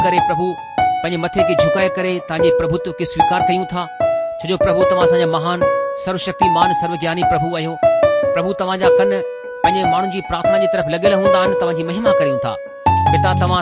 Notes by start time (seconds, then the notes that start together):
Already playing: A5
0.18 G#5
0.78 F#5
1.38 E5
1.59 D5
1.79 C#5
2.39 B4
3.20 G#5
3.40 F#5
4.00 E5
4.61 D5
4.81 C#5
5.01 B4
5.61 C#5
6.42 A5
6.62 G#5
7.22 F#5
7.83 E5
8.03 D5
8.23 C#5
8.83 B4
9.64 G#5
9.84 F#5
10.45 E5
11.05 D5
11.25 C#5
11.45 B4
12.06 C#5
12.86 F#2 A5, closed hi-hat
12.97 closed hi-hat
13.06 C#3 G#5, closed hi-hat
13.16 closed hi-hat
13.26 F#3, closed hi-hat
13.37 closed hi-hat
13.46 A3, closed hi-hat